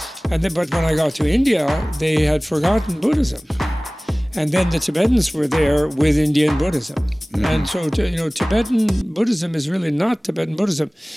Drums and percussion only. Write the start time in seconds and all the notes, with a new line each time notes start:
0.01 clap, cabasa
0.15 cabasa
0.25 kick, cabasa
0.49 cabasa
0.63 cabasa
0.73 kick, clap, cabasa
0.97 cabasa
1.11 cabasa
1.21 kick, cabasa
1.45 cabasa
1.59 cabasa
1.69 kick, clap, cabasa
1.82 kick
1.93 cabasa
2.07 cabasa
2.17 kick, cabasa
2.41 cabasa
2.55 cabasa
2.65 kick, clap, cabasa
2.89 cabasa
3.03 cabasa
3.13 kick, cabasa
3.37 cabasa
3.50 kick, cabasa
3.61 kick, clap, cabasa
3.85 clap, cabasa
3.99 cabasa
4.09 kick, cabasa
4.33 cabasa
4.47 cabasa
4.57 kick, clap, cabasa
4.81 cabasa
4.95 cabasa
5.05 kick, cabasa
5.29 cabasa
5.43 cabasa
5.53 kick, clap, cabasa
5.66 kick
5.77 cabasa
5.91 cabasa
6.01 kick, cabasa
6.25 cabasa
6.39 cabasa
6.49 kick, clap, cabasa
6.73 cabasa
6.87 cabasa
6.97 kick, cabasa
7.21 cabasa
7.34 kick, cabasa
7.45 kick, clap, cabasa
7.69 clap, cabasa
7.83 cabasa
7.93 kick, cabasa
8.17 cabasa
8.31 cabasa
8.41 kick, clap, cabasa
8.65 cabasa
8.79 cabasa
8.89 kick, closed hi-hat, crash, cabasa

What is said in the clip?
and then, but when I got to India, they had forgotten Buddhism. And then the Tibetans were there with Indian Buddhism. And so, you know, Tibetan Buddhism is really not Tibetan Buddhism.